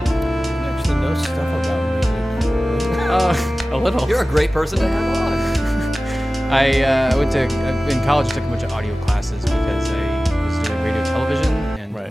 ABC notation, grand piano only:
X:1
M:6/8
L:1/8
Q:3/8=51
K:Cmix
V:1 name="Grand piano"
[B,,DEA]6 | [B,DE_A=A]6 | [_A,=A,CEG]6 | [A,CEG]6 |
[B,,DEA]6 |]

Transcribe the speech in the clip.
You actually know stuff about music, right? Uh, a little. You're a great person to have on. I uh, I went to uh, in college. I took a bunch of audio classes because I was doing radio television, and Right.